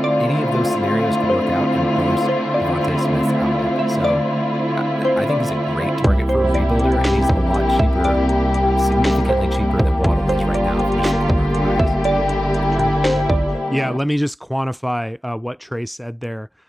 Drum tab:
HH |----------------|----------------|----------------|x-x-x-xxx---x---|
SD |----------------|----------------|----------------|--------o-------|
BD |----------------|----------------|----------------|o---------o---o-|

HH |x-x-x-xxx---x---|x-x-x-xxx---x---|x-x-x-x-x-------|
SD |--------o-------|--------o-------|--------o-------|
BD |--------------o-|o---------o---o-|----------o-----|